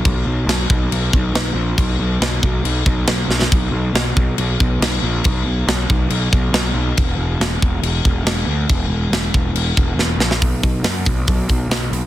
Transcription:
0.05 B1, kick, crash
0.26 B1
0.46 B1, snare, crash
0.70 B1, kick
0.91 B1, crash
1.13 B1, kick
1.34 B1, snare, crash
1.54 A#1
1.78 B1, kick, crash
1.99 B1
2.20 B1, snare, crash
2.43 B1, kick
2.64 B1, crash
2.86 B1, kick
3.07 B1, snare, crash
3.28 B1, snare
3.42 snare
3.52 B1, kick, crash
3.71 B1
3.93 B1, snare, crash
4.16 B1, kick
4.38 B1, crash
4.60 B1, kick
4.80 B1, snare, crash
5.02 A#1
5.24 B1, kick, crash
5.45 B1
5.67 B1, snare, crash
5.90 B1, kick
6.10 B1, crash
6.33 B1, kick
6.53 B1, snare, crash
6.73 B1
6.97 E1, kick, crash
7.17 E1
7.38 E1, snare, crash
7.62 E1, kick
7.81 E1, crash
8.05 E1, kick
8.25 E1, snare, crash
8.46 D2
8.69 E1, kick, crash
8.88 E1
9.10 E1, snare, crash
9.34 E1, kick
9.53 E1, crash
9.77 E1, kick
9.96 E1, snare
10.17 A#1, snare
10.31 snare
10.41 B1, kick, open hi-hat
10.63 B1, kick, open hi-hat
10.83 F#2, snare, open hi-hat
11.05 B1, kick, open hi-hat
11.27 B1, kick, open hi-hat
11.49 B1, kick, open hi-hat
11.69 B1, snare, open hi-hat
11.91 B1, open hi-hat

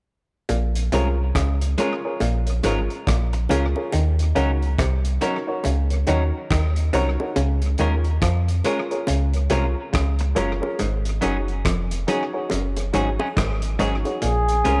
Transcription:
0.49 A#1 A#2, closed hi-hat, high bongo
0.75 closed hi-hat
0.92 C2 C3 G#3 C#4 F4 G#4 A#4 C#5, closed hi-hat
1.35 C#2 C#3, kick, cross-stick, closed hi-hat
1.61 closed hi-hat
1.78 G#3 C#4 F4 G#4 A#4 C#5, closed hi-hat, low bongo
2.04 F4 G#4 A#4 C#5
2.20 A#1 A#2, closed hi-hat, high bongo
2.46 A#4 C#5, closed hi-hat
2.63 G#1 G#2 G#3 C#4 F4 G#4 A#4 C#5, closed hi-hat, high bongo
2.90 closed hi-hat
3.07 A#1 A#2, kick, cross-stick, closed hi-hat
3.33 muted clean electric guitar stroke, closed hi-hat
3.49 C#2 C#3 G#3 C#4 F4 G#4 A#4 C#5, closed hi-hat, low bongo
3.75 F4 G#4 A#4 C#5, high bongo
3.92 D#2 D#3, closed hi-hat, high bongo
4.19 closed hi-hat
4.35 C#2 C#3 F#3 C#4 D#4 F#4 A#4 C#5, closed hi-hat
4.62 closed hi-hat
4.79 C2 C3, kick, cross-stick, closed hi-hat
5.05 closed hi-hat
5.21 F#3 C#4 D#4 F#4 A#4 C#5, closed hi-hat, low bongo
5.47 D#4 F#4 A#4 C#5
5.64 C#2 C#3, closed hi-hat, high bongo
5.90 A#4 C#5, closed hi-hat
6.07 D#2 D#3 F#3 C#4 D#4 F#4 A#4 C#5, closed hi-hat, high bongo
6.51 D#2 D#3, kick, cross-stick, closed hi-hat
6.76 closed hi-hat
6.93 C2 C3 F#3 C#4 D#4 F#4 A#4 C#5, closed hi-hat, low bongo
7.20 D#4 F#4 A#4 C#5, high bongo
7.36 C#2 C#3, closed hi-hat, high bongo
7.62 closed hi-hat
7.78 D#2 D#3 G#3 C#4 F4 G#4 A#4 C#5, closed hi-hat
8.04 closed hi-hat
8.22 F2 F3, kick, cross-stick, closed hi-hat
8.48 closed hi-hat
8.64 G#3 C#4 F4 G#4 A#4 C#5, closed hi-hat, low bongo
8.90 F4 G#4 A#4 C#5, closed hi-hat
9.07 C#2 C#3, closed hi-hat, high bongo
9.34 A#4 C#5, closed hi-hat
9.50 C2 C3 G#3 C#4 F4 G#4 A#4 C#5, closed hi-hat, high bongo
9.93 C#2 C#3, kick, cross-stick, closed hi-hat
10.19 muted clean electric guitar stroke, closed hi-hat
10.35 F#1 F#2 G#3 C#4 F4 G#4 A#4 C#5, closed hi-hat, low bongo
10.61 F4 G#4 A#4 C#5, high bongo
10.79 G#1 G#2, closed hi-hat, high bongo
11.05 closed hi-hat
11.21 F#1 F#2 F#3 C#4 D#4 F#4 G#4 C#5, closed hi-hat
11.48 closed hi-hat
11.65 F1 F2, kick, cross-stick, closed hi-hat
11.91 closed hi-hat
12.07 F#3 C#4 D#4 F#4 G#4 C#5, closed hi-hat, high bongo, low bongo
12.33 D#4 F#4 G#4 C#5
12.50 F#1 F#2, closed hi-hat, high bongo
12.77 G#4 C#5, closed hi-hat, high bongo
12.93 G#1 G#2 F#3 C#4 D#4 F#4 G#4 C#5, closed hi-hat, high bongo
13.19 F#3 C#4 D#4 G#4, high bongo
13.37 G#1 G#2, kick, cross-stick, closed hi-hat
13.62 closed hi-hat
13.79 G#1 G#2 F#3 C#4 D#4 F#4 G#4 C#5, closed hi-hat, low bongo
14.05 D#4 F#4 G#4 C#5, closed hi-hat, high bongo
14.22 A#1 A#2 G#4, closed hi-hat
14.48 closed hi-hat
14.64 C2 C3 G#3 C#4 F4 G#4 A#4, closed hi-hat

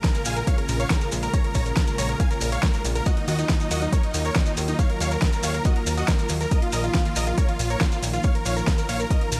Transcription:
Already playing: C#3 G#3 A#3 F4
0.04 A#4, kick, snare, closed hi-hat, maracas
0.14 A#4, closed hi-hat, maracas
0.25 A#1 F5 G#5, open hi-hat, maracas
0.36 A#4, closed hi-hat, maracas
0.47 C#5 F5, kick, closed hi-hat, maracas
0.58 A#4, closed hi-hat
0.68 A#1 A#4, open hi-hat, maracas
0.80 C#5 F5, closed hi-hat, maracas
0.90 A#4, kick, snare, closed hi-hat, maracas
1.01 A#4, closed hi-hat, maracas
1.12 A#1, open hi-hat, maracas
1.23 A#4, closed hi-hat, maracas
1.33 C#5 A#5, kick, closed hi-hat, maracas
1.44 A#4, closed hi-hat
1.54 A#1 C#5 A#5, kick, open hi-hat, maracas
1.66 A#4, closed hi-hat, maracas
1.77 A#4, kick, snare, closed hi-hat, maracas
1.87 A#4, closed hi-hat, maracas
1.98 A#1 C#5 A#5, open hi-hat, maracas
2.09 A#4, closed hi-hat, maracas
2.20 F5 G#5, kick, closed hi-hat, maracas
2.31 A#4, closed hi-hat, maracas
2.41 A#1 A#4, open hi-hat, maracas
2.52 C#5 F5, closed hi-hat, maracas
2.63 A#4, kick, snare, closed hi-hat, maracas
2.74 A#4, closed hi-hat, maracas
2.85 A#1, open hi-hat, maracas
2.95 A#4, closed hi-hat, maracas
3.06 D#3 F#3 F#4 D#5, kick, closed hi-hat, maracas
3.17 D#4, closed hi-hat
3.28 D#2 F#4 D#5, open hi-hat, maracas
3.39 D#4, closed hi-hat, maracas
3.49 D#4, kick, snare, closed hi-hat, maracas
3.60 D#4, closed hi-hat, maracas
3.71 D#2 F#4 D#5, open hi-hat, maracas
3.82 D#4, closed hi-hat, maracas
3.93 A#4 C#5, kick, closed hi-hat, maracas
4.03 D#4, closed hi-hat
4.14 D#2 D#4, open hi-hat, maracas
4.25 A#4 C#5, closed hi-hat, maracas
4.35 D#4, kick, snare, closed hi-hat, maracas
4.46 D#4, closed hi-hat, maracas
4.57 D#2, open hi-hat, maracas
4.68 D#4, closed hi-hat, maracas
4.79 C#5 F5, kick, closed hi-hat, maracas
4.90 A#4, closed hi-hat
5.00 D#2 C#5 F5, open hi-hat, maracas
5.11 A#4, closed hi-hat, maracas
5.22 A#4, kick, snare, closed hi-hat, maracas
5.33 A#4, closed hi-hat, maracas
5.43 D#2 C#5 F5, open hi-hat, maracas
5.54 A#4, closed hi-hat, maracas
5.65 F#4 D#5, kick, closed hi-hat, maracas
5.76 A#4, closed hi-hat
5.87 D#2 A#4, open hi-hat, maracas
5.97 F#4 D#5, closed hi-hat, maracas
6.08 A#4, kick, snare, closed hi-hat, maracas
6.19 A#4, closed hi-hat, maracas
6.29 D#2, open hi-hat, maracas
6.41 A#4, closed hi-hat, maracas
6.51 D#3 F3 A#4 D#5, kick, closed hi-hat, maracas
6.62 F4, closed hi-hat
6.72 A#1 A#4 D#5, open hi-hat, maracas
6.83 F4, closed hi-hat, maracas
6.94 F4, kick, snare, closed hi-hat, maracas
7.05 F4, closed hi-hat, maracas
7.16 A#1 A#4 D#5, open hi-hat, maracas
7.27 F4, closed hi-hat, maracas
7.38 A#4 C#5, kick, closed hi-hat, maracas
7.49 F4, closed hi-hat
7.59 A#1 F4, open hi-hat, maracas
7.70 A#4 C#5, closed hi-hat, maracas
7.81 F4, kick, snare, closed hi-hat, maracas
7.92 F4, closed hi-hat, maracas
8.03 A#1, open hi-hat, maracas
8.13 F4, closed hi-hat, maracas
8.23 C#5 F5, kick, closed hi-hat, maracas
8.35 A#4, closed hi-hat
8.45 A#1 C#5 F5, open hi-hat, maracas
8.57 A#4, closed hi-hat, maracas
8.67 A#4, kick, snare, closed hi-hat, maracas
8.78 A#4, closed hi-hat, maracas
8.89 A#1 C#5 F5, open hi-hat, maracas
9.00 A#4, closed hi-hat, maracas
9.10 A#4 D#5, kick, closed hi-hat, maracas
9.21 A#4, closed hi-hat
9.32 A#1 A#4, open hi-hat, maracas

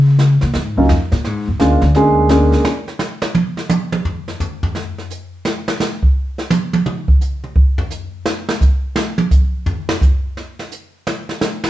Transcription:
Already playing: C#3
0.19 snare
0.41 A#2, snare
0.54 G#2, brush sweep, snare
0.77 C#2 F#3 A#3 C#4 D#4 F4
0.89 F2, snare
1.12 A#2, snare
1.24 G#2, brush sweep, snare
1.48 F#2
1.60 D2 G#3 A#3 C#4 D4 F4, snare
1.81 D2, snare
1.95 G#3 A#3 C#4 D4 G#4, brush sweep, snare
2.29 G#3 A#3 C#4 D4 G#4, snare
2.52 snare
2.65 snare
2.88 snare
2.99 snare, hi-hat pedal
3.22 snare
3.35 high tom
3.57 snare
3.69 hi-hat pedal, high tom
3.92 high tom
4.05 floor tom
4.28 snare
4.40 floor tom, hi-hat pedal
4.63 floor tom
4.75 snare
4.98 snare
5.10 hi-hat pedal
5.45 snare
5.68 snare
5.80 snare, hi-hat pedal
6.03 kick
6.38 snare
6.50 hi-hat pedal, high tom
6.73 high tom
6.86 mid tom
7.08 kick
7.21 hi-hat pedal
7.44 mid tom
7.56 kick
7.78 floor tom
7.91 hi-hat pedal
8.26 snare
8.49 snare
8.61 kick, hi-hat pedal
8.96 snare
9.18 high tom
9.31 kick, hi-hat pedal
9.66 floor tom
9.89 snare
10.01 kick, hi-hat pedal
10.37 snare
10.59 snare
10.71 hi-hat pedal
11.07 snare
11.29 snare
11.41 snare, hi-hat pedal
11.64 snare

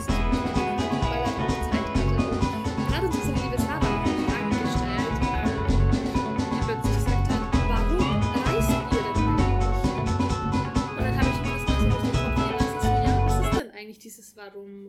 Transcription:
0.00 D#2
0.08 E1 G#3 B3 C#4 E4 G#4 B4, kick, snare, low agogo, shekere
0.20 B4
0.31 B3, snare, low conga, shekere
0.44 E2 F#4, snare
0.53 B3 F#4 G#4, kick, snare, low agogo, shekere
0.67 G#3 B4
0.78 B3 E4 G#4, snare, low conga, shekere
0.90 C#5, snare, high conga, low agogo, shekere
1.01 B1 B3 E4 F#4 G#4 B4, kick, shekere
1.14 F#5
1.25 C#5, snare, low agogo, shekere
1.37 B1 A3 C#4 D#4 F#4 B4, high conga, shekere
1.49 B3 B4, kick, snare, low agogo, shekere
1.61 D#2
1.71 G#3 A3 C#4 E4 C#5, snare, low conga, shekere
1.83 F#2 B4
1.94 F#1 F#3 A3 C#4 A4, kick, snare, low agogo, shekere
2.08 C#5
2.18 B3 D#5, snare, low conga, shekere
2.31 F#2, snare
2.41 B4, kick, snare, low agogo, shekere
2.53 A3
2.65 B3 A4, snare, low conga, shekere
2.77 C#5, snare, high conga, low agogo, shekere
2.87 B1 B3 A4, kick, shekere
3.11 G#4, snare, low agogo, shekere
3.23 F#1, high conga, shekere
3.34 B3 F#4, kick, snare, low agogo, shekere
3.47 B1
3.57 A3 A4, snare, low conga, shekere
3.70 C#2 C#5
3.81 E1 G#3 B3 C#4 E4 G#4 B4, kick, snare, low agogo, shekere
3.95 B4
4.03 F#3 B3 D#4, snare, low conga, shekere
4.16 E2 F#4, snare
4.27 E3 G#3 C#4 G#4, kick, snare, low agogo, shekere
4.40 G#3 B4
4.51 E3 F#3 B3, snare, low conga, shekere
4.64 C#5, snare, high conga, low agogo, shekere
4.75 B1 B3 F#4 B4, kick, shekere
4.87 E5
4.98 E3 A3 C#4 C#5, snare, low agogo, shekere
5.10 B1 C#4 B4, high conga, shekere
5.20 E3 F#3 B3 B4, kick, snare, low agogo, shekere
5.35 D#2
5.43 C#3 A3 C#5, snare, low conga, shekere
5.47 F#3
5.58 F#2 B4
5.65 F#1 C#4 A4, kick, snare, low conga, low agogo
5.69 shekere
5.80 C#5, high conga
5.90 B3, snare, shekere
6.04 F#2, snare, shekere
6.14 B4, kick, snare, low agogo, shekere
6.26 A3
6.36 B3 A4, snare, low conga, shekere
6.51 C#5, snare, high conga, low agogo, shekere
6.59 B1 B3 A4, kick, shekere
6.84 G#1 G#4, snare, low agogo, shekere
6.95 C#4, high conga, shekere
7.06 F#1 B3 F#4, kick, snare, low agogo, shekere
7.30 E1 A3 A4, snare, low conga, shekere
7.42 C#5, shekere
7.52 E1 B3 C#4 E4 G#4 B4, kick, snare, low agogo, shekere
7.65 B4
7.75 B3 G#4, snare, shekere
7.89 shekere
7.99 C#2 G#4 D#5, kick, snare, low agogo, shekere
8.11 G#1 G#3, high conga
8.22 E2 B3 B4, low conga, shekere
8.35 snare, low agogo, shekere
8.44 B1 B3 F#4 G#4 B4 E5, kick, shekere
8.58 B1, high conga
8.68 G#4 A4 E5, snare, high conga, low agogo, shekere
8.80 C#4 B4
8.91 B3 E4 C#5, kick, snare, low agogo, shekere
9.04 B4
9.15 G#1 A3 D#4 B4, low conga, shekere
9.26 A4, high conga
9.37 F#1 A3 C#4 F#4 C#5, kick, snare, low agogo, shekere
9.49 B4
9.60 B3 A4, shekere
9.72 C#5, shekere
9.84 D#2, kick, snare, low agogo, shekere
9.95 A1 A3 B4, high conga
10.06 F#2 B3 A4, low conga, shekere
10.19 B4, snare, low agogo, shekere
10.29 B3 A4, kick, shekere
10.42 F#1, high conga
10.52 B4, snare, high conga, low agogo, shekere
10.65 C#4 C#5
10.75 B3 A4, kick, snare, low agogo, shekere
10.88 G#4
10.99 A1 A3 F#4, snare, low conga
11.11 high conga, shekere
11.20 E1 B3 C#4 E4 G#4 B4, kick, snare, low agogo, shekere
11.35 B4
11.44 B3 E4 G#4 C#5, snare, shekere
11.57 shekere
11.67 C#2 G#4 D#5, kick, snare, low agogo, shekere
11.79 G#1 G#3, high conga
11.90 A1 B3 B4, low conga, shekere
12.03 snare, low agogo, shekere
12.13 B1 F#3 F#4 G#4 B4 E5, kick, shekere
12.27 B1, high conga
12.36 G#4 A4 E5, snare, high conga, low agogo, shekere
12.49 C#4 A4 B4 F#5
12.59 B3 C#5, kick, snare, low agogo, shekere
12.73 B4
12.82 G#1 A3 A4 F#5, low conga, shekere
12.95 high conga, shekere
13.05 F#1 A3 C#4, kick, snare, low agogo, shekere
13.19 B4
13.28 B3 A4, shekere
13.42 G#4 C#5 E5
13.52 D#2 A4 F#5, kick, snare, low agogo, shekere

